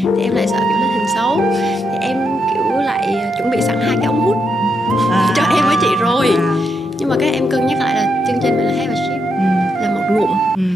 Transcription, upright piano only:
X:1
M:4/4
L:1/16
Q:"Swing 16ths" 1/4=68
K:Gm
V:1 name="Upright piano"
[G,FAB] [G,A,Fc]3 z2 [G,FAB]4- [G,FAB] z4 z | [B,,A,Dc] [B,,A,DF]3 z2 [B,,A,Dc]4- [B,,A,Dc] z [=E,^C^FG^G]3 z | [E,CFG] [E,CFG]3 z2 [E,CFG]4- [E,CFG] z4 z |]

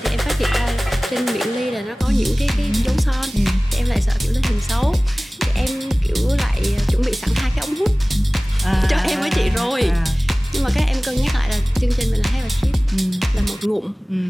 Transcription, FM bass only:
X:1
M:4/4
L:1/16
Q:"Swing 16ths" 1/4=123
K:Gdor
V:1 name="FM bass" clef=bass
G,,,2 G,,,4- G,,, F,,, z8 | F,,,2 F,,,4- F,,, C,, z3 F,,,4- F,,, | F,,,2 F,,,4- F,,, C,, z4 z C,, z2 | B,,,2 B,,,4- B,,, F,,, z3 B,,,3 z2 |
G,,,2 G,,,4- G,,, F,,, z4 z D,, z2 | F,,,2 F,,,4- F,,, C,, z3 F,,,4- F,,, | F,,,2 F,,,4- F,,, C,, z4 z C,, z2 |]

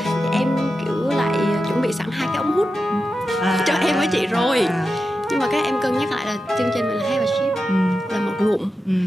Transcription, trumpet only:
X:1
M:2/4
L:1/16
Q:"Swing" 1/4=112
K:E
V:1 name="Trumpet"
B6 z2 | E6 z2 | [K:C#dor] E2 F2 G3 B | A6 z2 |
E2 F2 G3 A | G6 z2 | e2 d2 c4 | A4 A3 z |]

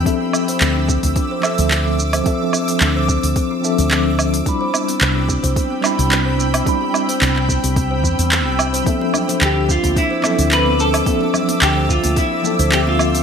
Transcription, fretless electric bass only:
X:1
M:4/4
L:1/16
Q:"Swing 16ths" 1/4=109
K:Ddor
V:1 name="Fretless electric bass" clef=bass
z4 D,,3 D,, z3 D,,4- D,, | z4 D,,3 D,, z3 D,,4- D,, | z4 C,,3 C,, z3 C,,4- C,, | z4 C,,3 C,,3 E,, E,,2 C,,3 |
z4 D,,3 D,, z3 D,,4- D,, | z4 D,,3 D,, z3 D,,4- D,, |]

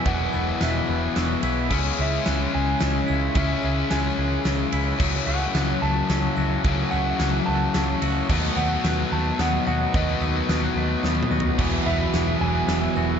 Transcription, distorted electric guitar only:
X:1
M:3/4
L:1/8
Q:1/4=109
K:E
V:1 name="Distorted electric guitar" clef=bass
[E,,B,,E,]6 | [C,G,C]6 | [C,G,C]6 | [F,,C,F,]6 |
[F,,C,F,]6 | [B,,F,B,]6 | [B,,F,B,]6 | [E,,B,,E,]6 |]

